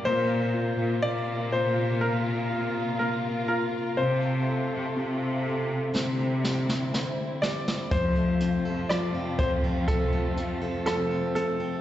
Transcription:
<<
  \new Staff \with { instrumentName = "Grand piano" } { \time 4/4 \key f \major \tempo 4 = 61 c''4 d''8 c''8 bes'4 bes'8 bes'8 | c''2. r8 d''8 | c''4 d''8 c''8 a'4 a'8 a'8 | }
  \new Staff \with { instrumentName = "Felt piano" } { \time 4/4 \key f \major bes8 f'8 bes8 f'8 bes8 f'8 bes8 f'8 | c'8 a'8 c'8 a'8 c'8 g'8 c'8 g'8 | f8 c'8 f8 c'8 f8 c'8 f8 c'8 | }
  \new Staff \with { instrumentName = "Steel-string acoustic guitar" } { \time 4/4 \key f \major r1 | r1 | f,16 a16 c'16 a'16 f16 c'16 a16 c'16 f,16 a16 c'16 a'16 f16 c'16 a16 c'16 | }
  \new Staff \with { instrumentName = "String section" } { \time 4/4 \key f \major << { f'1~ | f'2 e'2 | f'1 | } \\ { <c bes>1 | <c a>2 <d c'>2 | <c a>1 | } >> }
  \new Staff \with { instrumentName = "Cello section" } { \clef bass \time 4/4 \key f \major bes,8. bes,16 bes,2~ bes,8 r8 | c8. c16 c4 c4 r4 | f,8. f,16 f,2~ f,8 r8 | }
  \new DrumStaff \with { instrumentName = "Drums" } \drummode { \time 4/4 r4 r4 r4 r4 | r4 r4 sn8 sn16 sn16 sn8 sn16 sn16 | <hh bd>8 hh8 <hh ss>8 <hh bd>8 <hh bd>8 hh8 <hh ss>8 hh8 | }
>>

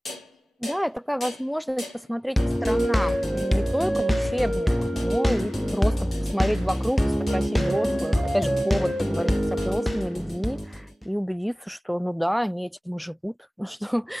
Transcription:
<<
  \new Staff \with { instrumentName = "Soft synth lead" } { \time 4/4 \key bes \dorian \tempo 4 = 104 r1 | r8 bes'8 des''8 c''8 des''4. bes'8 | bes'2 r2 | r8 bes'8 des''4 f''8 des''8 c''8 bes'8~ |
bes'2. r4 | }
  \new Staff \with { instrumentName = "Tine electric piano" } { \time 4/4 \key bes \dorian r1 | <bes des' f' bes'>1 | <bes des' f' bes'>1 | <aes des' f' aes'>2.~ <aes des' f' aes'>8 <aes des' f' g'>8 |
<aes c' ees' aes'>1 | }
  \new Staff \with { instrumentName = "Analog synth bass" } { \clef bass \time 4/4 \key bes \dorian r1 | bes,,8 bes,,8 bes,,8 aes,,8 bes,,8 aes,,8 bes,,8 aes,,8 | bes,,8 bes,,8 bes,,8 aes,,8 bes,,8 aes,,8 bes,,8 c,8 | des,8 des,8 des,8 c,8 des,8 c,8 des,8 g,,8 |
aes,,8 aes,,8 aes,,8 g,,8 aes,,8 g,,8 aes,,8 g,,8 | }
  \new DrumStaff \with { instrumentName = "Drums" } \drummode { \time 4/4 hh4 hh4 hh4 hh4 | <hh bd>16 hh16 hh16 hh16 <bd sn>16 hh16 hh16 hh16 <hh bd>16 hh16 hh16 hh16 <bd sn>16 hh16 hh16 hh16 | <hh bd>16 hh16 hh16 hh16 <bd sn>16 hh16 hh16 hh16 <hh bd>16 hh16 hh16 hh16 <bd sn>16 hh16 hh16 hh16 | <hh bd>16 hh16 hh16 hh16 <bd sn>16 hh16 hh16 hh16 <hh bd>16 hh16 hh16 hh16 <bd sn>16 hh16 hh16 hh16 |
<hh bd>16 hh16 hh16 hh16 <bd sn>16 hh16 hh16 hh16 <hh bd>16 hh16 hh16 hh16 <bd sn>16 hh16 hh16 hh16 | }
>>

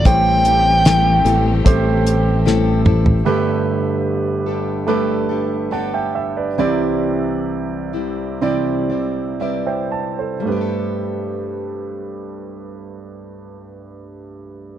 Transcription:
<<
  \new Staff \with { instrumentName = "Lead electric guitar" } { \time 4/4 \key g \major \tempo 4 = 68 g''2.~ g''8 r8 | r1 | r1 | r1 | }
  \new Staff \with { instrumentName = "Grand piano" } { \time 4/4 \key g \major << { r1 | r2. <fis'' a''>16 <e'' g''>16 e''16 <b' d''>16~ | <b' d''>16 r2 r16 d''8 <b' d'' e''>16 <c'' e'' g''>16 a''16 <a' c''>16~ | <a' c''>16 r2. r8. | } \\ { <a g' c''>2 <a g' c''>2 | <a g' b'>2 <a g' b'>2 | <c' e' d''>2 <c' e' d''>2 | <a g' b'>1 | } >> }
  \new Staff \with { instrumentName = "Grand piano" } { \clef bass \time 4/4 \key g \major a,4. r2 r8 | <g,, g,>1 | <c, c>1 | g,1 | }
  \new Staff \with { instrumentName = "Steel-string acoustic guitar" } { \time 4/4 \key g \major <a, e g c' e' a'>8 <g c' e' a'>8 <a, e g c' e' a'>8 <g c' e' a'>8 <g c' e' a'>4 <a, e g c' e' a'>8 <g c' e' a'>8 | <g b d' g' a'>4. <d' g' a'>8 <g b d' g' a'>8 <d' g' a'>8 <b d' g' a'>4 | <c e g c' e' d''>4. <g c' e' d''>8 <c e g c' e' d''>8 <g c' e' d''>8 <g c' e' d''>4 | <g b d' g' a'>1 | }
  \new Staff \with { instrumentName = "String section" } { \time 4/4 \key g \major <e a c' g'>1 | r1 | r1 | r1 | }
  \new Staff \with { instrumentName = "Fingered electric bass" } { \clef bass \time 4/4 \key g \major a,,4. a,,8 a,,2 | r1 | r1 | r1 | }
  \new DrumStaff \with { instrumentName = "Drums" } \drummode { \time 4/4 <hh bd>8 hh8 <hh sn>8 hh8 <hh bd>8 hh8 sn8 toml16 tomfh16 | r4 r4 r4 r4 | r4 r4 r4 r4 | r4 r4 r4 r4 | }
>>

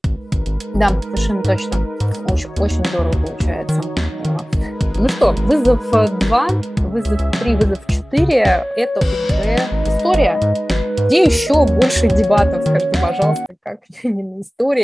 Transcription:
<<
  \new Staff \with { instrumentName = "Soft synth lead" } { \time 4/4 \key gis \minor \tempo 4 = 107 r1 | r1 | r1 | r2. cis''4 |
b'8 dis''4 dis''4. b'4 | ais'16. dis''32 cis''4 cis''4. fis''4 | }
  \new Staff \with { instrumentName = "Analog synth pad" } { \time 4/4 \key gis \minor << { <gis ais' b'>1 | <dis fis' cis''>1 | <gis ais' b'>1 | <cis gis' e''>2. r4 |
<gis b' ais''>1 | <dis cis' fis'>1 | } \\ { dis'1~ | dis'1~ | dis'1 | cis'2. r4 |
dis'1 | ais1 | } >> }
  \new Staff \with { instrumentName = "Analog synth bass" } { \clef bass \time 4/4 \key gis \minor gis,,16 r16 gis,,16 gis,,16 r16 gis,,16 gis,,16 r16 gis,,16 r16 gis,16 r16 gis,,16 r16 gis,16 r16 | dis,16 r16 dis,16 dis,16 r16 dis,16 dis,16 r16 dis,16 r16 dis16 r16 dis,16 r16 dis16 r16 | gis,,16 r16 gis,,16 gis,,16 r16 gis,,16 gis,,16 r16 gis,,16 r16 gis,16 r16 gis,,16 r16 gis,16 r16 | cis,16 r16 cis,16 cis,16 r16 cis,16 cis,16 r16 cis,16 r16 cis16 r4 r16 |
gis,,16 r16 gis,,16 gis,,16 r16 gis,,16 gis,,16 r16 gis,,16 r16 gis,16 r16 gis,,16 r16 gis,16 r16 | dis,16 r16 dis,16 dis,16 r16 dis,16 dis,16 r16 dis,16 r16 dis16 r16 dis,16 r16 dis16 r16 | }
  \new DrumStaff \with { instrumentName = "Drums" } \drummode { \time 4/4 <hh bd>8 <hh bd>16 hh16 hh8 hh16 hh16 hh8 hh16 hh16 hh8 hh16 hh16 | <hh bd>8 hh16 hh16 <hh sn>8 <hh bd>16 hh16 <hh bd>8 hh16 hh16 <hh sn>8 hh16 hh16 | <hh bd>8 <hh bd>16 hh16 <hh sn>8 hh16 hh16 hh8 hh16 hh16 <hh sn>8 hh16 hh16 | <hh bd>8 hh16 hh16 <hh sn>8 <hh bd>16 hh16 <hh bd>8 <hh bd>16 hh16 <bd sn>4 |
<cymc hh bd>8 <hh bd>16 hh16 <hh sn>8 hh16 hh16 hh8 hh16 hh16 <hh sn>8 hh16 hh16 | <hh bd>8 hh16 hh16 <hh sn>8 <hh bd>16 hh16 <hh bd>8 hh16 hh16 <hh sn>8 hh16 hh16 | }
>>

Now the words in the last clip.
Да, совершенно точно. Очень, очень здорово получается. Здорово. Ну что, вызов 2, вызов 3, вызов 4– это уже история. Где еще больше дебатов, скажите, пожалуйста, как не на истории?